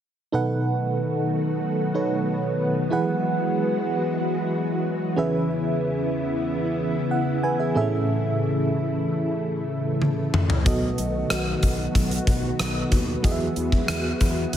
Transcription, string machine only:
0.34 D#3 F#3 A3 B3 F#4
2.91 E3 G#3 F#4
5.18 E2 C#3 E3 B3 E4
7.75 A3
10.66 D#3 B3
13.24 E3 G#3 F#4

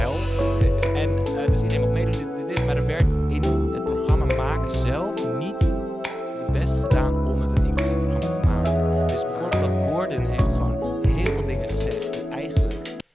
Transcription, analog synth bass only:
Already playing: F#1
1.26 A1
1.48 A1
2.56 B1
3.00 D2
3.87 C2
4.09 C2
4.30 A1
4.74 B1
6.48 C2
6.91 C#2
8.22 E2
8.43 E2
9.53 F#2
10.18 A#1
10.39 B1
10.83 A1
11.05 A1
11.26 F#1
11.70 G#1

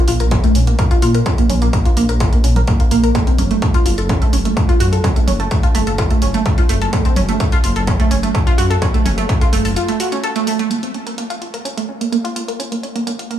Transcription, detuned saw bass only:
0.08 A#1
0.20 A#1
0.55 A#1
1.02 A#2
1.50 A#1
1.97 A#1
2.09 A#1
2.44 A#1
2.91 A#1
3.39 F#1
3.86 F#1
3.98 F#1
4.33 F#1
4.80 F#2
5.28 F#1
5.75 F#1
5.87 F#1
6.22 F#1
6.69 F#1
7.17 F#1
7.64 F#1
7.76 F#1
8.11 F#1
8.58 F#2
9.05 F#1
9.53 F#1
9.65 F#1

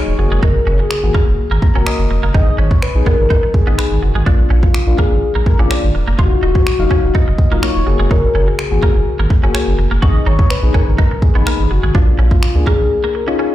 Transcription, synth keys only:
Already playing: F#3 D#4 G#4
0.18 A#3 F#4 G#4
1.03 A#3 F#4 G#4
1.63 A#5
1.75 A#3 F#4 A#4
1.87 D#5
2.34 B3 D#4 G#4
2.95 B3 D#4 G#4
3.67 B3 D#4 G#4
4.26 A#3 D4 F4
4.87 A#3 D4 F4
5.59 A#3 D4 F4
6.18 F#3 D#4 F4
6.79 F#3 D#4 F5
7.51 F#3 D#4 F4
7.86 A#3 F#4 G#4
8.71 A#3 F#4 G#4
9.43 A#3 F#4 G#4
10.02 B3 D#4 G#4
10.63 B3 D#4 G#4
11.35 B3 D#4 B4
11.94 A#3 D4 F4
12.55 A#3 D4 G#4
13.27 C#4 D#4 F4

